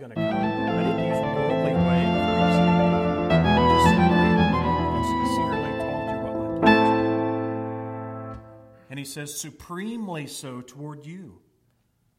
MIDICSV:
0, 0, Header, 1, 4, 480
1, 0, Start_track
1, 0, Key_signature, 0, "minor"
1, 0, Tempo, 527241
1, 145, Time_signature, 3, 2, 24, 8
1, 3981, Tempo, 565504
1, 5901, Tempo, 548948
1, 8279, End_track
2, 0, Start_track
2, 0, Title_t, "Violin"
2, 0, Program_c, 0, 40
2, 148, Note_on_c, 0, 76, 73
2, 286, Note_on_c, 0, 79, 66
2, 300, Note_off_c, 0, 76, 0
2, 396, Note_on_c, 0, 81, 65
2, 410, Note_off_c, 0, 79, 0
2, 616, Note_on_c, 0, 77, 76
2, 630, Note_off_c, 0, 81, 0
2, 888, Note_on_c, 0, 76, 61
2, 901, Note_off_c, 0, 77, 0
2, 1119, Note_on_c, 0, 74, 74
2, 1133, Note_off_c, 0, 76, 0
2, 1231, Note_off_c, 0, 74, 0
2, 1237, Note_on_c, 0, 74, 66
2, 1361, Note_on_c, 0, 76, 62
2, 1375, Note_off_c, 0, 74, 0
2, 1596, Note_off_c, 0, 76, 0
2, 1600, Note_on_c, 0, 77, 99
2, 2987, Note_off_c, 0, 77, 0
2, 3002, Note_on_c, 0, 76, 107
2, 3052, Note_off_c, 0, 76, 0
2, 3144, Note_on_c, 0, 80, 91
2, 3249, Note_on_c, 0, 83, 100
2, 3263, Note_off_c, 0, 80, 0
2, 3511, Note_on_c, 0, 81, 99
2, 3524, Note_off_c, 0, 83, 0
2, 3621, Note_off_c, 0, 81, 0
2, 3638, Note_on_c, 0, 79, 84
2, 3744, Note_off_c, 0, 79, 0
2, 3748, Note_on_c, 0, 81, 87
2, 3982, Note_off_c, 0, 81, 0
2, 3987, Note_on_c, 0, 80, 83
2, 4098, Note_off_c, 0, 80, 0
2, 4117, Note_on_c, 0, 84, 81
2, 4161, Note_off_c, 0, 84, 0
2, 4211, Note_on_c, 0, 83, 64
2, 4448, Note_off_c, 0, 83, 0
2, 4461, Note_on_c, 0, 83, 77
2, 4952, Note_on_c, 0, 81, 57
2, 4965, Note_off_c, 0, 83, 0
2, 5427, Note_off_c, 0, 81, 0
2, 5921, Note_on_c, 0, 81, 93
2, 6179, Note_off_c, 0, 81, 0
2, 8279, End_track
3, 0, Start_track
3, 0, Title_t, "Grand piano"
3, 0, Program_c, 1, 0
3, 148, Note_on_c, 1, 45, 47
3, 277, Note_on_c, 1, 52, 42
3, 337, Control_c, 1, 64, 127
3, 396, Note_on_c, 1, 57, 36
3, 468, Note_off_c, 1, 52, 0
3, 521, Note_on_c, 1, 60, 39
3, 588, Note_off_c, 1, 57, 0
3, 637, Note_on_c, 1, 69, 44
3, 710, Note_off_c, 1, 60, 0
3, 768, Note_on_c, 1, 60, 43
3, 828, Note_off_c, 1, 69, 0
3, 886, Note_on_c, 1, 72, 44
3, 953, Note_off_c, 1, 60, 0
3, 1006, Note_on_c, 1, 81, 50
3, 1072, Note_off_c, 1, 72, 0
3, 1119, Note_on_c, 1, 72, 49
3, 1191, Note_off_c, 1, 81, 0
3, 1241, Note_on_c, 1, 69, 44
3, 1308, Note_off_c, 1, 72, 0
3, 1361, Note_on_c, 1, 60, 46
3, 1428, Note_off_c, 1, 69, 0
3, 1478, Note_on_c, 1, 52, 45
3, 1548, Note_off_c, 1, 60, 0
3, 1557, Note_off_c, 1, 45, 0
3, 1595, Note_off_c, 1, 52, 0
3, 1602, Note_on_c, 1, 41, 65
3, 1609, Control_c, 1, 64, 0
3, 1726, Note_on_c, 1, 53, 51
3, 1752, Control_c, 1, 64, 127
3, 1836, Note_on_c, 1, 57, 48
3, 1909, Note_off_c, 1, 53, 0
3, 1950, Note_on_c, 1, 62, 52
3, 2024, Note_off_c, 1, 57, 0
3, 2074, Note_on_c, 1, 69, 55
3, 2140, Note_off_c, 1, 62, 0
3, 2192, Note_on_c, 1, 62, 63
3, 2260, Note_off_c, 1, 69, 0
3, 2315, Note_on_c, 1, 74, 61
3, 2377, Note_off_c, 1, 62, 0
3, 2434, Note_on_c, 1, 81, 60
3, 2497, Note_off_c, 1, 74, 0
3, 2543, Note_on_c, 1, 74, 68
3, 2615, Note_off_c, 1, 81, 0
3, 2664, Note_on_c, 1, 69, 59
3, 2729, Note_off_c, 1, 74, 0
3, 2775, Note_on_c, 1, 62, 59
3, 2849, Note_off_c, 1, 69, 0
3, 2895, Note_on_c, 1, 53, 57
3, 2965, Note_off_c, 1, 62, 0
3, 2980, Note_off_c, 1, 41, 0
3, 3006, Note_on_c, 1, 40, 74
3, 3013, Note_off_c, 1, 53, 0
3, 3030, Control_c, 1, 64, 0
3, 3132, Note_on_c, 1, 47, 61
3, 3203, Control_c, 1, 64, 127
3, 3254, Note_on_c, 1, 59, 50
3, 3323, Note_off_c, 1, 47, 0
3, 3372, Note_on_c, 1, 64, 54
3, 3444, Note_off_c, 1, 59, 0
3, 3473, Note_off_c, 1, 40, 0
3, 3491, Note_off_c, 1, 64, 0
3, 3494, Note_on_c, 1, 41, 66
3, 3508, Control_c, 1, 64, 0
3, 3616, Note_on_c, 1, 53, 57
3, 3653, Control_c, 1, 64, 127
3, 3740, Note_on_c, 1, 62, 57
3, 3809, Note_off_c, 1, 53, 0
3, 3859, Note_on_c, 1, 69, 52
3, 3933, Note_off_c, 1, 62, 0
3, 3966, Note_off_c, 1, 41, 0
3, 3981, Note_off_c, 1, 69, 0
3, 3983, Note_on_c, 1, 40, 60
3, 3995, Control_c, 1, 64, 0
3, 4102, Note_on_c, 1, 47, 44
3, 4157, Control_c, 1, 64, 127
3, 4216, Note_on_c, 1, 62, 40
3, 4289, Note_off_c, 1, 47, 0
3, 4339, Note_on_c, 1, 64, 44
3, 4407, Note_off_c, 1, 62, 0
3, 4442, Note_off_c, 1, 40, 0
3, 4458, Note_off_c, 1, 64, 0
3, 4465, Note_on_c, 1, 45, 44
3, 4474, Control_c, 1, 64, 0
3, 4580, Note_on_c, 1, 52, 36
3, 4641, Control_c, 1, 64, 127
3, 4712, Note_on_c, 1, 60, 35
3, 4773, Note_off_c, 1, 52, 0
3, 4835, Note_on_c, 1, 64, 36
3, 4899, Note_off_c, 1, 60, 0
3, 4954, Note_on_c, 1, 69, 38
3, 5021, Note_off_c, 1, 64, 0
3, 5070, Note_on_c, 1, 72, 41
3, 5140, Note_off_c, 1, 69, 0
3, 5189, Note_on_c, 1, 76, 42
3, 5258, Note_off_c, 1, 72, 0
3, 5306, Note_on_c, 1, 81, 37
3, 5377, Note_off_c, 1, 76, 0
3, 5426, Note_on_c, 1, 76, 43
3, 5496, Note_off_c, 1, 81, 0
3, 5535, Note_on_c, 1, 72, 33
3, 5616, Note_off_c, 1, 76, 0
3, 5656, Note_on_c, 1, 64, 36
3, 5732, Note_off_c, 1, 72, 0
3, 5773, Note_on_c, 1, 52, 37
3, 5850, Note_off_c, 1, 64, 0
3, 5870, Note_off_c, 1, 45, 0
3, 5890, Note_on_c, 1, 45, 65
3, 5892, Note_on_c, 1, 76, 59
3, 5893, Note_on_c, 1, 64, 66
3, 5895, Note_off_c, 1, 52, 0
3, 5895, Note_on_c, 1, 57, 68
3, 5897, Note_on_c, 1, 60, 69
3, 5897, Note_on_c, 1, 69, 63
3, 5916, Control_c, 1, 64, 0
3, 6056, Control_c, 1, 64, 127
3, 6162, Note_off_c, 1, 45, 0
3, 6163, Note_off_c, 1, 64, 0
3, 6163, Note_off_c, 1, 76, 0
3, 6165, Note_off_c, 1, 57, 0
3, 6166, Note_off_c, 1, 60, 0
3, 6166, Note_off_c, 1, 69, 0
3, 7359, Control_c, 1, 64, 0
3, 8279, End_track
4, 0, Start_track
4, 0, Title_t, "Cello"
4, 0, Program_c, 2, 42
4, 145, Note_on_c, 2, 52, 59
4, 257, Note_off_c, 2, 52, 0
4, 263, Note_on_c, 2, 55, 59
4, 391, Note_on_c, 2, 57, 53
4, 404, Note_off_c, 2, 55, 0
4, 626, Note_off_c, 2, 57, 0
4, 631, Note_on_c, 2, 53, 69
4, 868, Note_off_c, 2, 53, 0
4, 877, Note_on_c, 2, 52, 53
4, 1102, Note_off_c, 2, 52, 0
4, 1107, Note_on_c, 2, 50, 56
4, 1220, Note_off_c, 2, 50, 0
4, 1225, Note_on_c, 2, 50, 59
4, 1340, Note_off_c, 2, 50, 0
4, 1346, Note_on_c, 2, 52, 60
4, 1601, Note_on_c, 2, 53, 84
4, 1615, Note_off_c, 2, 52, 0
4, 3016, Note_off_c, 2, 53, 0
4, 3025, Note_on_c, 2, 52, 86
4, 3127, Note_off_c, 2, 52, 0
4, 3133, Note_on_c, 2, 56, 83
4, 3239, Note_off_c, 2, 56, 0
4, 3245, Note_on_c, 2, 59, 88
4, 3317, Note_off_c, 2, 59, 0
4, 3502, Note_on_c, 2, 57, 90
4, 3613, Note_on_c, 2, 55, 74
4, 3627, Note_off_c, 2, 57, 0
4, 3729, Note_on_c, 2, 57, 85
4, 3743, Note_off_c, 2, 55, 0
4, 3980, Note_on_c, 2, 56, 73
4, 3993, Note_off_c, 2, 57, 0
4, 4088, Note_on_c, 2, 60, 69
4, 4101, Note_off_c, 2, 56, 0
4, 4199, Note_off_c, 2, 60, 0
4, 4204, Note_on_c, 2, 59, 59
4, 4272, Note_off_c, 2, 59, 0
4, 4442, Note_on_c, 2, 59, 60
4, 4920, Note_off_c, 2, 59, 0
4, 4925, Note_on_c, 2, 57, 46
4, 5403, Note_off_c, 2, 57, 0
4, 5899, Note_on_c, 2, 57, 78
4, 6167, Note_off_c, 2, 57, 0
4, 8279, End_track
0, 0, End_of_file